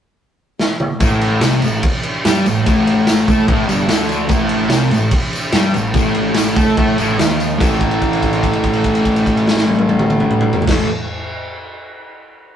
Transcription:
0.59 snare
0.80 mid tom
1.00 A1 A2, kick, tambourine, crash
1.21 crash
1.41 C2 C3, snare, tambourine, crash
1.62 A1 A2, tambourine, crash
1.83 kick, crash
2.03 crash
2.25 G2 G3, snare, tambourine, crash
2.46 A1 A2, tambourine, crash
2.66 A1 A2, kick, tambourine, crash
2.87 crash
3.07 snare, tambourine, crash
3.28 A2 A3, kick, tambourine, crash
3.47 A1 A2, kick, crash
3.67 G1 G2, tambourine, crash
3.88 D2 D3, snare, tambourine, crash
4.09 tambourine, crash
4.29 A1 A2, kick, tambourine, crash
4.49 crash
4.70 C2 C3, snare, tambourine, crash
4.91 A1 A2, tambourine, crash
5.11 kick, crash
5.33 tambourine, crash
5.52 G2 G3, snare, tambourine, crash
5.73 A1 A2, tambourine, crash
5.94 A1 A2, kick, tambourine, crash
6.14 crash
6.34 snare, tambourine, crash
6.55 A2 A3, kick, tambourine, crash
6.77 A2 A3, kick, crash
6.98 A1 A2, tambourine, crash
7.19 D#2 D#3, snare, tambourine, crash
7.40 tambourine, crash
7.58 A1 A2 E3, kick, crash
7.63 A3, tambourine
7.81 kick, crash
7.91 crash
8.02 kick, crash
8.13 crash
8.23 kick, crash
8.33 crash
8.43 kick, crash
8.53 crash
8.64 kick, crash
8.73 crash
8.84 kick, crash
8.95 crash
9.05 kick, crash
9.16 crash
9.26 kick, crash
9.37 crash
9.48 snare
9.57 snare
9.68 high tom
9.79 high tom
9.89 high tom
9.99 mid tom
10.10 mid tom
10.20 mid tom
10.31 mid tom
10.41 mid tom
10.53 floor tom
10.62 floor tom
10.67 A1 A2 E3 A3, kick, snare, crash

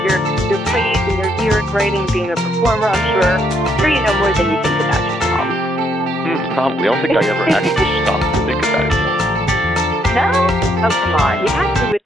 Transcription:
Already playing: D3 F3 A3 D4 A4 D5
0.08 A2 D3, muted clean electric guitar stroke, cross-stick, closed hi-hat, high conga, low agogo, shekere
0.25 A4, shekere
0.37 A4, kick, high conga, shekere
0.53 G4, shekere
0.66 E2 F3 G4 A4 C5, cross-stick, closed hi-hat, low agogo, shekere
0.94 F2 F3 G4, kick, cross-stick, low agogo, shekere
1.09 kick, shekere
1.23 G4 A4, closed hi-hat, muted conga
1.38 D2, cross-stick, low agogo, shekere
1.51 G4 C5, kick, high conga, shekere
1.67 shekere
1.79 C4 G4 A4, cross-stick, closed hi-hat, muted conga, low agogo, shekere
1.95 G4, shekere
2.07 A2 C5, kick, muted conga, shekere
2.24 muted clean electric guitar stroke
2.36 C3 F3 A#4 C5, cross-stick, closed hi-hat, low agogo, shekere
2.53 shekere
2.65 C5, kick, high conga, low conga, shekere
2.81 A4, shekere
2.93 D#2 A3 A#4 C5 D5 F5, cross-stick, closed hi-hat, low agogo, shekere
3.22 D2 D3 F4 A4, kick, cross-stick, low agogo, shekere
3.38 G4, shekere
3.51 D4 F4, closed hi-hat, muted conga, shekere
3.65 C2 G4, cross-stick, low agogo, shekere
3.79 F3 F4 A4 D5, kick, high conga, shekere
3.95 A4, shekere
4.07 F3 D4 G4 A#4 D5, cross-stick, closed hi-hat, muted conga, low agogo, shekere
4.23 A4, shekere
4.35 G2 A3 A4 E5, kick, shekere
4.52 muted clean electric guitar stroke
4.64 A2 D3 F3 F4 A#4 D5, cross-stick, closed hi-hat, high conga, low agogo, shekere
4.80 F4, shekere
4.92 A4, kick, high conga, shekere
5.09 G4, shekere
5.21 E2 C3 F4 A4, cross-stick, closed hi-hat, low agogo, shekere
5.38 C3 C4 G4
5.50 F3 C4 G4
5.78 C4 A4
6.06 C4 G4
6.35 C4 A4
6.50 G4
6.65 C4
6.79 A4
6.92 C3 D3 C4 G4 A#4
7.20 F3 G4 C5, snare
7.36 A4
7.49 A#4 C5, snare
7.65 snare
7.76 D2 D3 F3 A4 D5, kick, cross-stick, crash, low agogo, shekere
8.05 D4 G4, closed hi-hat, shekere
8.21 A4, kick, cross-stick, low agogo
8.34 D2 A3, kick, high conga, shekere
8.50 C5
8.62 A3 F4 A#4 D5 F5, cross-stick, closed hi-hat, muted conga, low agogo, shekere
8.78 D2
8.90 F3 A4 D5, kick, muted conga, high conga, shekere
9.07 G4
9.19 A1 F4, cross-stick, closed hi-hat, muted conga, low agogo, shekere
9.35 A4
9.48 F3 G4 A4 D5, muted clean electric guitar stroke, kick, high conga, shekere
9.63 E2
9.76 D4 A4, cross-stick, closed hi-hat, low agogo, shekere
9.92 A4
10.04 F2 F3 G4 C5, kick, cross-stick, muted conga, low agogo, shekere
10.32 G4 A4, closed hi-hat, shekere
10.48 G4, kick, cross-stick, low agogo
10.62 F2 C4, kick, high conga, shekere
10.77 A4
10.90 F3 A#4 C5 D5, cross-stick, closed hi-hat, muted conga, low agogo, shekere
11.05 F2
11.18 G3 A4 C5 E5, kick, muted conga, shekere
11.33 C5, muted clean electric guitar stroke
11.46 C2 D3 G4 A#4, cross-stick, closed hi-hat, muted conga, high conga, low agogo, shekere
11.62 G4
11.75 F3 C4 G4 A4 C5, kick, high conga, shekere

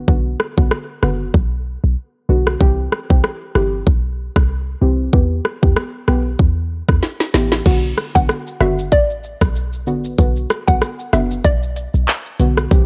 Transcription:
0.08 B1 D3 B3 F#4, kick
0.40 cross-stick
0.57 B1 D3 B3 F#4, kick
0.71 cross-stick
1.03 F#1 D3 B3 F#4, cross-stick
1.34 B1, kick
1.84 B1
2.29 B1 D3 B3 F#4
2.47 cross-stick
2.60 C2 E3 C4 G4, kick
2.92 cross-stick
3.10 C2 E3 C4 G4, kick
3.24 cross-stick
3.55 G1 E3 C4 G4, cross-stick
3.87 B1, kick
4.36 C2, kick, cross-stick
4.81 C2 E3 C4 G4
5.13 E2 E3 B3 G4, kick
5.45 cross-stick
5.62 E2 E3 B3 G4, kick
5.76 cross-stick
6.08 B1 E3 B3 G4, cross-stick
6.39 E2, kick
6.89 E2, kick, cross-stick
7.03 snare
7.20 snare
7.34 A1 E3 B3 G4, snare
7.52 snare
7.65 B1 D3 B3 F#4, kick, crash, shaker
7.83 shaker
7.97 cross-stick, shaker
8.15 B1 D3 B3 F#4 F#5, kick, shaker
8.29 cross-stick, shaker
8.47 shaker
8.60 F#1 D3 B3 F#4 E5, cross-stick, shaker
8.78 shaker
8.92 A1 D5, kick, shaker
9.10 shaker
9.24 shaker
9.41 B1, kick, cross-stick, shaker
9.55 shaker
9.73 shaker
9.87 A1 D3 B3 F#4, shaker
10.04 shaker
10.18 B1 D3 B3 F#4, kick, shaker
10.36 shaker
10.50 cross-stick, closed hi-hat, shaker
10.67 B1 D3 B3 F#4 F#5, kick, shaker
10.82 cross-stick, shaker
11.00 shaker
11.13 F#1 D3 B3 F#4 E5, cross-stick, closed hi-hat, shaker
11.31 shaker
11.45 B1 D5, kick, shaker
11.63 shaker
11.76 closed hi-hat, shaker
11.94 B1, shaker
12.08 clap, shaker
12.25 shaker
12.39 B1 D3 B3 F#4, closed hi-hat, shaker
12.57 cross-stick, shaker
12.71 C2 E3 C4 G4, kick, shaker

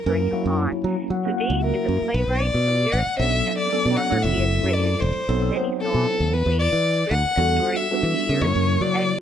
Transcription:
0.06 F#2 F#3 A#3 C#4 E4 A#4
0.32 F#3 A#3 C#4 E4 F#4, muted fingered electric bass stroke
0.46 F#2
0.72 muted fingered electric bass stroke
0.84 F#3 A#5
1.10 F#3 F#5
1.25 F#3 A#3 C#4 E4 F#4
1.37 F#5
1.50 C#2
1.62 A#4 E5
1.88 F#2
2.02 muted fingered electric bass stroke
2.14 B1 B4
2.28 B1
2.40 D5
2.54 B2
2.92 A1 F#5
3.07 muted fingered electric bass stroke
3.19 B1 F#3 B3 C#4 D4 A4 E5
3.58 D5
3.72 F#3 B3 C#4 D4 A4
3.85 B2
3.97 F#5
4.12 A2
4.22 F#1 F#3 A3 C4 E4 A4 E5
4.38 F#1
4.63 F#2
4.73 D5
5.01 E1 C5
5.16 muted fingered electric bass stroke
5.29 B1 F#3 B3 C4 D#4 A4
5.42 F#3 B3 C4 D#4 A4
5.56 F#3 B3 C4 D#4 C5
5.81 A4
5.94 B2
6.20 D#2
6.33 E2 B4
6.46 E2
6.59 D5
6.72 E3
7.11 D2 F#5
7.25 muted fingered electric bass stroke
7.37 E2 G3 B3 D4 F#4 A4
7.76 E5
7.91 G3 B3 D4 F#4 A4
8.03 E3
8.29 C#3
8.41 F#2 C#3 F#3 A#3 E4 A#4 C#5
8.56 F#2
8.81 F#3 D5

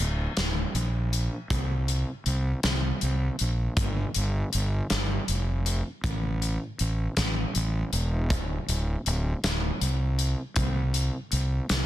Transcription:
0.00 D1
0.37 D1, snare, closed hi-hat
0.75 A#1, closed hi-hat
1.13 closed hi-hat
1.50 C2, kick, closed hi-hat
1.88 closed hi-hat
2.26 C2, closed hi-hat
2.63 C2, snare, closed hi-hat
3.01 C2, closed hi-hat
3.39 A#1, closed hi-hat
3.77 G1, kick, closed hi-hat
4.14 G1, closed hi-hat
4.53 G1, closed hi-hat
4.90 G1, snare, closed hi-hat
5.28 F1, closed hi-hat
5.66 closed hi-hat
6.04 A1, kick, closed hi-hat
6.42 closed hi-hat
6.79 A1, closed hi-hat
7.17 A1, kick, snare, closed hi-hat
7.55 A1, closed hi-hat
7.93 E1, closed hi-hat
8.30 D1, kick, closed hi-hat
8.69 D1, closed hi-hat
9.06 D1, closed hi-hat
9.44 D1, snare, closed hi-hat
9.81 C2, closed hi-hat
10.19 closed hi-hat
10.56 C2, kick, closed hi-hat
10.94 closed hi-hat
11.32 C2, closed hi-hat
11.69 C2, snare, closed hi-hat

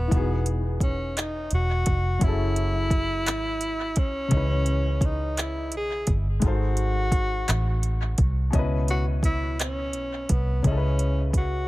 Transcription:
Already playing: B3 D#4 F#4 A4 D#5
0.08 E1 E3 B3, kick
0.12 D#4 F#4, closed hi-hat
0.17 G#4
0.46 closed hi-hat
0.80 C#4, kick, closed hi-hat
1.17 D#4, clap, closed hi-hat
1.51 E1 F#4, closed hi-hat
1.86 F1, kick, closed hi-hat
2.19 F#1 F#3 C#4, kick, closed hi-hat
2.24 E4 G#4
2.28 A4
2.56 closed hi-hat
2.90 kick, closed hi-hat
3.27 G#1, clap, closed hi-hat
3.61 closed hi-hat
3.96 C2 C#4, kick, closed hi-hat
4.28 C#2 C#3 C#4, kick, closed hi-hat
4.33 E3 D#5
4.37 B4
4.66 closed hi-hat
5.01 kick, closed hi-hat
5.05 D#4
5.37 E4, clap, closed hi-hat
5.72 B1, closed hi-hat
5.77 G#4
6.07 G1, kick, closed hi-hat
6.40 G#1 G#3 D#4 F#4, kick, closed hi-hat
6.46 F#4 A4 C5
6.77 closed hi-hat
7.12 kick, closed hi-hat
7.48 A1, clap, closed hi-hat
7.83 closed hi-hat
8.18 C2, kick, closed hi-hat
8.51 C#2 B2 C#4, kick, closed hi-hat
8.55 E4 B4 D#5
8.88 F#4, closed hi-hat
9.23 E4, kick, closed hi-hat
9.60 C#4, clap, closed hi-hat
9.93 B1, closed hi-hat
10.29 C2 B3, kick, closed hi-hat
10.63 C#2 C#3 C#4, kick, closed hi-hat
10.67 C#4 E4 D#5
10.71 A4
10.78 B4
10.99 closed hi-hat
11.33 kick, closed hi-hat
11.38 F#4

